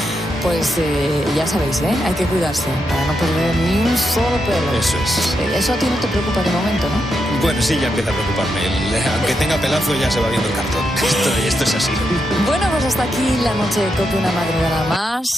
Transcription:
Already playing: A1 A2 E3 A3
0.12 A1 A2 E3 A3, open hi-hat
0.29 D1 D2 A2 D3, kick, crash
0.46 D1, kick, open hi-hat
0.61 B1 D2 A2 D3, snare, open hi-hat
0.77 D1 D2 A2 D3, kick, open hi-hat
0.93 D1 D2 A2 D3, kick, open hi-hat
1.09 D1, open hi-hat
1.26 D1 D2 A2 D3, snare, open hi-hat
1.42 D1 D2 A2 D3, open hi-hat
1.58 B1 D2 A2 D3, kick, open hi-hat
1.76 B1, kick, open hi-hat
1.91 D1 D2 A2 D3, snare, open hi-hat
2.09 D1 D2 A2 D3, kick, open hi-hat
2.25 D1 D2 A2 D3, kick, open hi-hat
2.41 D1, open hi-hat
2.57 D1 D2 A2 D3, snare
2.72 D1 D2 A2 D3, floor tom
2.89 E1 E2 B2 E3 B4, kick, crash
3.05 E1, kick, crash
3.21 E1 D5, snare, crash
3.38 B1 E5, crash
3.53 E1 E5, kick, crash
3.69 E1 E2 B2 E3, kick, crash
3.85 D2 E2 B2 F#5, snare, crash
3.90 E3
4.03 E1 E2 B2 E3, crash
4.18 E1 E2 B2 E3 E5, kick, crash
4.35 D1, kick, crash
4.52 E1 C#5, snare, crash
4.69 E1, crash
4.84 E1 B4, kick, crash
5.00 E1 E2 B2 E3, kick, crash
5.16 E1 E2 B2 E3, snare, crash
5.33 D1 D2 A2 D3, kick, crash
5.48 D1 A4, crash
5.65 D1, kick, crash
5.80 D1 C#5, snare, crash
5.98 A1 D5, crash
6.13 D1 D2 A2 D3 D5, kick, crash
6.29 D1 D2 A2 D3, kick, crash
6.45 B1 D2 A2 E5, snare, crash
6.50 D3
6.62 D1 D2 A2 D3, crash
6.78 D1 D5, kick, crash
6.95 B1, kick, crash
7.11 D1 B4, snare, crash
7.28 D1, crash
7.42 D1 D2 A2 D3 A4, kick, crash
7.58 D1 D2 A2 D3, kick, crash
7.76 D1 D2 A2 D3, snare
7.93 F#1, snare
8.07 G1 G2 D3 G3 B4, kick, crash
8.26 G1, kick, crash
8.43 G1 D5, snare, crash
8.59 D2 E5, crash
8.74 G1 E5, kick, crash
8.90 G1 G2 D3 G3, kick, crash
9.05 E2 G2 D3 G3 F#5, snare, crash
9.22 G1 G2 D3 G3, crash
9.37 G1 G2 D3, kick, crash
9.41 G3 E5
9.54 E1, kick, crash
9.70 G1, snare, crash
9.74 D5
9.87 G1, crash
10.04 G1 B4, kick, crash
10.20 G1 G2 D3 G3, kick, crash
10.35 G1 G2 D3 G3, snare, crash
10.52 C#2 G2 D3 G3, crash
10.68 C2 C3 G3 C4, kick, crash
10.74 C5
10.85 C2, kick, crash
11.02 C2 D5, snare, crash
11.17 G2 E5, crash
11.34 C2, kick, crash
11.49 C2 C3 G3 C4, kick, crash
11.65 A2 C3 G3 C4, snare, crash
11.71 E5
11.82 C2 C3 G3 C4, crash
11.88 D5
11.98 D1 D2 A2 D3, kick, crash
12.15 B1, kick, crash
12.31 D1, snare, crash
12.46 D1, crash
12.63 D1, kick, crash
12.79 D1 D2 A2 D3, kick, crash
12.96 D1 D2 A2 D3, snare
13.11 G#1 D2 A2 D3, snare
13.28 A1 A2 E3 A3 C#5, kick, crash
13.45 A1, kick, crash
13.61 A1 A2 E3 A3, snare, crash
13.75 A1 A2 E3 A3 F#5, crash
13.93 A1 A2 E3 A3 E5, kick, crash
14.10 A2, kick, crash
14.26 A1 A2 E3 A3 E5, snare, crash
14.42 A2 E3 A3, crash
14.57 B1 B2 F#3 B3 D5, kick, crash
14.75 F#5, kick, crash
14.90 B1 B2 F#3 B3 E5, snare, crash

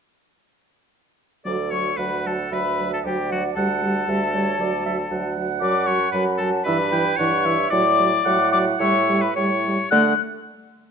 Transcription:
1.45 D2 F#3 A4 D5 D6
1.71 F#3 C#5 C#6
1.97 D2 F#3 B4 F#5 B5
2.26 F#3 A4 A5
2.52 D2 F#3 B4 E5 B5
2.79 F#3
2.93 A4 A5
3.05 D2 F#3 G4 D5 G5
3.30 F#3 F#4 F#5
3.54 D2 G3 A4 F#5 A5
3.82 G3
4.08 D2 G3 E5
4.34 G3 C#5
4.59 D2 F#3 D5
4.86 F#3 E5
5.11 D2 F#3 F#5
5.37 F#3
5.61 F#2 F#3 D5 D6
5.86 F#3 C#5 C#6
6.12 F#2 F#3 B4 B5
6.38 F#3 A4 A5
6.64 G2 B4 E5 B5
6.68 E3
6.92 E3 G5
7.16 G2 E3 C#5 F#5 C#6
7.45 E3 E5
7.70 A2 F#3 D5 D6
7.99 F#3
8.24 A2 F#3 F#5
8.52 F#3 D5 D6
8.79 A2 G3 C#5 E5 C#6
9.09 G3
9.21 B4 B5
9.35 A2 G3 C#5 C#6
9.65 G3
9.90 D3 A3 A4 F#5 F#6

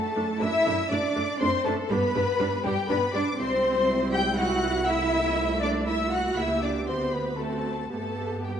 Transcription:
Already playing: A3 A4 A5
0.15 F#2 A3 D4
0.40 F#2 A3 D4 E4 E5 E6
0.66 F#2 A3 D4
0.90 F#2 A3 D4 D5 D6
1.15 F#2 A3 D4
1.40 F#2 A3 C4 D4 C5 C6
1.65 F#2 A3 D4 A4 A5
1.89 G2 G3 B3 D4 B4 B5
2.14 G2 G3 D4
2.40 G2 G3 D4
2.64 G2 G3 D4 G4 G5
2.89 G2 G3 B3 D4 B4 B5
3.13 G2 G3 D4 D5 D6
3.38 C2 G3 C4 E4 C5 C6
4.12 G4 G5 G6
4.36 F#4 F#5 F#6
4.86 A3 E4 E5 E6
5.61 D4 D5 D6
5.86 E4 E5 E6
6.12 F#4 F#5 F#6
6.36 C#2 A#3 E4 G4 E5 E6
6.62 D4 D5 D6
6.87 D2 B3 C4 C5 C6
7.12 B3 B4 B5
7.38 A3 C4 F#4 A4 A5
7.90 G2 A3 B3 G4 A4 A5
8.45 G3 G4 G5

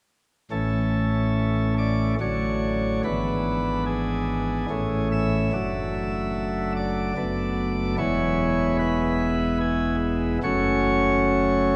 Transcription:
0.51 A1 A2 E3 A3 C#4 A4
1.78 D5
2.20 A1 A2 D3 F#3 D4 C#5
3.04 G#1 G#2 E3 B3 D4 B4
3.86 G#4
4.70 A1 A2 E3 A3 C#4
5.12 E5
5.53 F#1 F#2 F#3 A3 D4
6.76 D5
7.17 F#1 F#2 A3 B3 D4
7.98 E1 E2 G#3 B3 E4 C#5
8.79 B4
9.61 G#4
10.43 F#1 F#2 F#3 A3 C#4 C#5

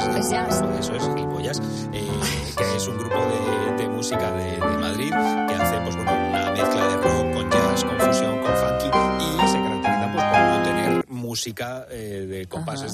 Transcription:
Already playing: D#1 D#2 F#5 G5
0.00 F#3 B3 A4
0.31 F#5
0.48 E1 E2 G3 B3 G4 E5
0.99 D3 D4 F#4 A4
1.55 A2
2.08 D2
2.57 G2 B4 D5
3.11 B3 D4 G4 A4 C5
3.45 G4 B4
3.66 B3 D4 G4
4.11 F#2 A4 E5
4.61 A3 D4 A4 D5
5.12 A3 D4 A4 F#5
5.25 G5
5.37 F#5
5.48 D5
5.59 F2 D5 F5
6.07 B3 D4 D5 G5
6.11 G4
6.33 F5
6.47 D5
6.59 B3 D4 G4 C5 E5
6.81 B4 D5
7.03 E2 G4 C5
7.51 G3 C4 G4 B4 D5
7.99 G3 C4 G4 C5 E5
8.45 C2 C5 D#5
8.93 G3 C4 A#4 G5 C6
9.39 G3 C4 A#4 G5 A#5
9.84 G#2 F5 G#5
10.17 D#5 G5
10.34 F3 C4 F5 G#5
10.38 G#4
10.86 F3 C4 G#4

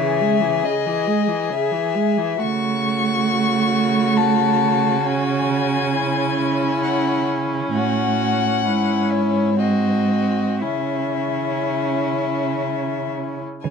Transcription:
Already playing: C#3 G#4 E5
0.00 E3
0.21 G#3
0.41 E3
0.64 C#3 D#5
0.86 E3
1.07 G#3
1.28 E3
1.50 C#3 E5
1.72 E3
1.95 G#3
2.18 E3
2.42 C#3 A3 F#4 C#6
4.17 A5
5.04 C#4 G#5
5.96 E4
6.83 F#5
7.74 A2 F#4 F#5
8.66 G#2 E4
9.12 C#5
9.59 C4 F#4 D#5
10.61 C#3 C#4 E4 E5
13.64 C#3 C#5 G#5

